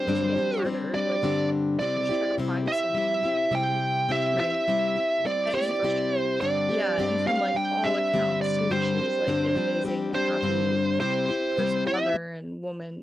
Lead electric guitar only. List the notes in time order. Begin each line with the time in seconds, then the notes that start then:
Already playing: C5
0.94 D5
1.79 D5
2.68 E5
3.55 G5
4.12 E5
4.40 E5
5.27 D5
5.55 D5
6.19 C5
6.41 D5
7.27 F5
7.56 G5
7.84 E5
8.41 D5
8.71 C5
10.15 C5
11.00 C5
11.87 E5